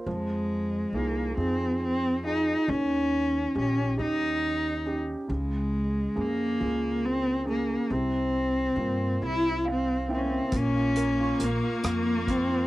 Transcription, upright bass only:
0.06 F2
0.93 C2
1.37 F2
2.68 D#2
3.56 A#1
3.99 D#2
5.30 C#2
6.17 F2
6.61 C#2
7.90 C2
8.76 G2
9.22 C2
10.52 A#1
11.40 A#1
11.84 F2

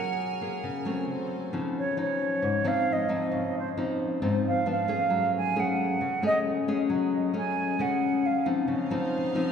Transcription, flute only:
Already playing: F#5
1.78 C#5
2.01 C#5
2.67 F5
2.93 D#5
3.59 C5
4.48 F5
4.71 F5
5.37 G#5
5.59 F#5
6.26 D#5
7.37 G#5
7.81 F#5
8.26 F5

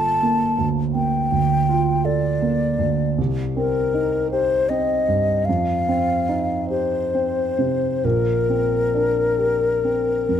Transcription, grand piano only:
Already playing: G1 A#3 F4 A4
0.23 A#3
0.59 D2
0.95 A#3
1.32 D2
1.69 F4
2.05 A4
2.42 A#3
2.79 D2
3.18 C2
3.57 C4
3.94 D#4
4.33 G4
4.70 C4
5.08 G2
5.49 F2
5.89 C4
6.29 D#4
6.70 G4
7.14 C4
7.59 C3
8.04 A#1
8.50 C4
8.95 D4
9.38 G4
9.84 C4
10.29 F2

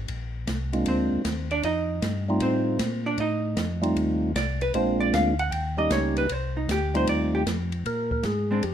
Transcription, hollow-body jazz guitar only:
0.88 C4 C5
1.52 D4 D5
1.65 D#4 D#5
2.42 C4 C5
3.06 D4 D5
3.20 D#4 D#5
4.36 D5
4.62 B4
4.75 C5
5.00 D5
5.14 F5
5.39 F#5
5.52 G5
5.78 D#5
5.92 C#5
6.18 B4
6.32 C5
6.57 D#4
6.71 G4
6.97 C5
7.09 D5
7.35 G4
8.51 G#3 C4 D4

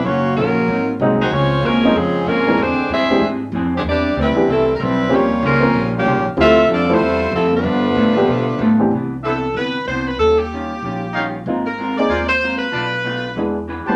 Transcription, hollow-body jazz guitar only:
0.05 D#3 F#3 C#4 F4
0.36 D#3 F#3 C#4 F4
0.68 G#2 F#3 C4
0.72 D#4
1.00 G#2 F#3 C4 D#4
1.33 C#3 F3 G#3 C4
1.65 C#3 F3 G#3 C4
1.95 C#3 F3 G#3 C4
2.27 C#3 F3 G#3 C4
2.59 E3 C4 D4 G#4
2.91 E3 C4 D4 G#4
3.21 E3 C4 D4 G#4
3.53 E3 C4 D4 G#4
3.86 A2 G3 C4 D4
4.16 A2 G3 C4 D4
4.47 A2 G3 C4 D4
4.79 A2 G3 C4 D4
5.11 D#3 C#4 G4 C5
5.41 D#3 C#4 G4 C5
5.74 D#3 C#4 G4 C5
6.05 D#3 C#4 G4 C5
6.37 D3 G3 C4 F4
6.69 D3 G3 C4 F4
7.01 D3 G3 C4 F4
7.34 D3 G3 C4 F4
7.63 G3 B3 F4 A4
7.97 G3 B3 F4 A4
8.27 G3 B3 F4 A4
8.59 G3 B3 F4 A4
8.93 C3 E3 B3
8.97 D4
9.25 C3 E3 B3 D4
9.56 C3 E3 B3
9.61 D4
9.89 C3 E3 B3 D4
10.21 D#3 G3 C#4 F4
10.53 D#3 G3 C#4 F4
10.83 D#3 G3 C#4 F4
11.16 D#3 G3 C#4 F4
11.47 G#3 C4 F4 A#4
11.78 G#3 C4 F4 A#4
12.10 G#3 C4 F4 A#4
12.42 G#3 C4 F4 A#4
12.74 B2 A3 D4 F4
13.04 B2 A3 D4 F4
13.36 E3 D4 G#4 B4
13.68 E3 D4 G#4 B4

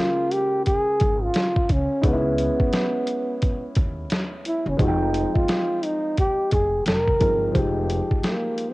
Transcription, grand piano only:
Already playing: C#3 G#3 A#3 F4 C5
2.02 G#3 B3 C#4 D#4
2.06 D#4
2.13 E4
4.77 F3 G#3 C4 D#4
4.82 F#4
4.88 G5
7.19 F3 G#3 C4 D#4 A#4
7.52 F3 G#3 D#4 C5
7.57 G4

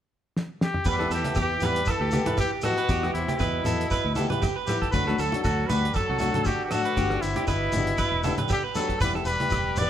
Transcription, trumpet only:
0.63 G4
0.89 B4
1.14 G4
1.40 G4
1.65 B4
1.90 A4
2.40 G4
2.65 F#4
3.14 E4
3.38 E4
4.66 G4
4.91 B4
5.21 A4
5.44 A4
5.67 B4
5.95 A4
6.46 G4
6.64 G4
6.72 F#4
7.21 E4
7.49 E4
8.52 G4
8.75 A4
9.01 B4
9.26 B4
9.78 D5

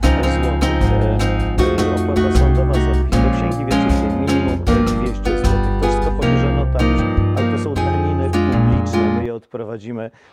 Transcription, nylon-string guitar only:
0.03 C#3 F3 C4 D#4
0.23 F3 C4 D#4
0.61 F3 C4 D#4
0.81 G#2
1.19 F3 C4 D#4
1.58 F3 A3 D#4 F#4
1.78 A3 D#4 F#4
2.16 A3 D#4 F#4
2.36 C3
2.74 A3 D#4 F#4
3.12 A#2 F3 G#3 C#4
3.71 F3 G#3 C#4
3.89 F2
4.27 F3 G#3 C#4
4.67 G2 F3 A#3 D4
5.25 B3 F4
5.44 G3
5.83 B3 F4 G#4
6.22 C3 F3 A#3 D#4
6.79 F3 A#3 D#4
6.99 G2
7.37 F3 A#3 D#4
7.76 F3 C4 D#4 G#4
8.33 G#3 D4 F4
8.52 A#2
8.93 G#3 D4 F4

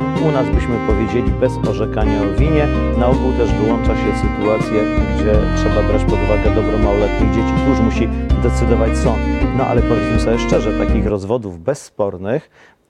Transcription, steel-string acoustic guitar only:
Already playing: D#3 C4 D#4
0.16 G4
0.53 C4
0.90 G4
1.27 C4
1.64 G4
2.01 C4
2.38 C3
2.75 A#3
3.49 A#3
3.86 D#4
4.23 A#3
4.60 D#4
4.97 A#3
5.34 F3
5.71 C4
6.08 F4
6.45 C4
6.81 F4
7.19 C4
7.56 F4
7.93 C4
8.29 C3
8.67 A#3
9.41 A#3
9.77 D#4
10.15 A#3
10.52 D#4
10.88 A#3

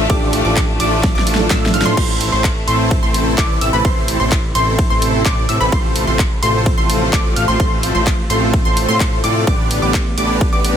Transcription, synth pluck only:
0.10 D6
0.45 D6
0.80 D6
1.15 D6
1.50 E6
1.74 F6
1.85 C6
1.97 C6
2.32 C6
2.68 C6
3.03 C6
3.38 D6
3.61 E6
3.73 B5
3.85 C6
4.20 C6
4.55 C6
4.90 C6
5.25 D6
5.49 E6
5.61 B5
5.72 C6
6.07 C6
6.43 C6
6.78 C6
7.13 D6
7.36 F6
7.48 C6
7.60 C6
7.95 C6
8.30 C6
8.65 C6
8.89 C6
9.24 D6
9.47 D6
9.82 D6
10.18 D6
10.53 D6

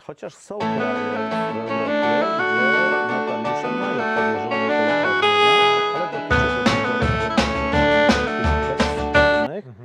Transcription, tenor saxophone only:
0.80 B3
1.16 A3
1.70 C#4
1.87 D4
2.22 E4
2.40 F#4
3.63 B3
3.99 A3
4.51 C#4
4.69 D4
5.05 F#4
5.22 G#4
6.31 B3
6.67 C#4
6.85 B3
7.02 A3
7.30 E4
7.38 C#4
7.72 D4
8.09 B3
8.27 A3
9.15 D4

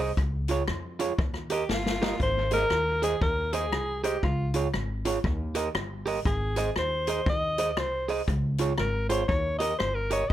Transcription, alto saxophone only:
1.52 G4
1.72 F4
2.22 C5
2.53 A#4
3.03 G#4
3.22 A#4
3.53 G#4
4.04 G4
4.24 F4
6.26 G#4
6.78 C5
7.29 D#5
7.79 C5
8.79 A#4
9.09 C5
9.28 C#5
9.58 D#5
9.78 C5
9.94 A#4
10.13 C#5
10.29 D#5

